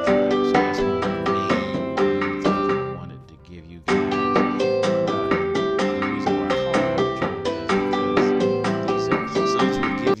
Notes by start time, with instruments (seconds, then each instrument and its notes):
Already playing: upright bass G1, cuban tres D4
0.06 nylon-string guitar B2 D3 G3 B3 G4, high bongo, high conga, high timbale, claves, maracas
0.31 cuban tres G4, high bongo, high conga, maracas
0.54 nylon-string guitar B2 D3 G3 B3 G4, cuban tres B3, high bongo, high conga, high timbale, low timbale, claves, maracas
0.78 upright bass A1, nylon-string guitar G3 B3 G4, cuban tres E4, maracas
1.02 nylon-string guitar E3 G3 C4 E4, high bongo, high conga, high timbale, maracas
1.26 nylon-string guitar G3 C4 E4, cuban tres G4, high bongo, high conga, high timbale, maracas
1.49 upright bass D2, cuban tres C4, muted nylon-string guitar stroke, high bongo, low bongo, high conga, high timbale, low timbale, claves, maracas
1.74 nylon-string guitar G3 C4 E4, high conga, maracas
1.97 nylon-string guitar D3 G3 C4 G4, cuban tres C4, high bongo, high conga, high timbale, maracas
2.21 high bongo, high conga, high timbale, claves, maracas
2.44 nylon-string guitar D3 G3 C4 G4, cuban tres G4, high bongo, high conga, low timbale, maracas
2.68 upright bass C2, nylon-string guitar G3 C4 G4, high bongo, high conga, high timbale, maracas
3.88 upright bass G1, nylon-string guitar B2 D3 G3 B3 G4, high bongo, high conga, high timbale, claves, maracas
4.11 cuban tres G4, high bongo, high conga, maracas
4.35 nylon-string guitar B2 D3 G3 B3 G4, high bongo, high conga, high timbale, claves, maracas
4.59 upright bass A1, nylon-string guitar G3 B3 G4, cuban tres C5, high bongo, high conga, maracas
4.83 nylon-string guitar E3 G3 C4 E4, high bongo, high conga, high timbale, maracas
5.07 nylon-string guitar G3 C4 E4, cuban tres G4, high conga, maracas
5.31 upright bass D2, muted nylon-string guitar stroke, high bongo, low bongo, high conga, high timbale, claves, maracas
5.55 nylon-string guitar G3 C4 E4, cuban tres G4, high bongo, high conga, maracas
5.79 nylon-string guitar D3 G3 C4 G4, cuban tres C4, high bongo, high conga, high timbale, maracas
6.02 high bongo, high conga, high timbale, claves, maracas
6.26 nylon-string guitar D3 G3 C4 G4, cuban tres G4, high bongo, high conga, maracas
6.50 upright bass C2, nylon-string guitar G3 C4 G4, cuban tres C4, high bongo, high timbale, maracas
6.74 nylon-string guitar C3 E3 A3 C4 E4, high bongo, high conga, low conga, high timbale, claves, maracas
6.97 nylon-string guitar A3 C4 E4, cuban tres G4, high conga, low conga, maracas
7.21 upright bass G1, muted nylon-string guitar stroke, high bongo, low bongo, high conga, high timbale, maracas
7.45 nylon-string guitar A3 C4 E4, cuban tres B4, high bongo, maracas
7.69 nylon-string guitar B2 D3 G3 B3 G4, high bongo, high conga, high timbale, claves, maracas
7.93 cuban tres G4, high bongo, high conga, maracas
8.17 nylon-string guitar B2 D3 G3 B3 G4, high bongo, high conga, high timbale, claves, maracas
8.40 upright bass A1, nylon-string guitar G3 B3 G4, cuban tres C5, high bongo, high conga, maracas
8.64 nylon-string guitar E3 G3 C4 E4, high bongo, high conga, high timbale, maracas
8.88 nylon-string guitar G3 C4 E4, cuban tres G4, high conga, maracas
9.11 upright bass D2, muted nylon-string guitar stroke, high bongo, low bongo, high conga, high timbale, low timbale, claves, maracas
9.35 nylon-string guitar G3 C4 E4, cuban tres G4, high bongo, high conga, maracas
9.59 nylon-string guitar D3 G3 C4 G4, cuban tres C4, high bongo, high conga, high timbale, maracas
9.83 high bongo, high conga, high timbale, claves, maracas
10.06 nylon-string guitar D3 G3 C4 G4, cuban tres G4, high bongo, high conga, maracas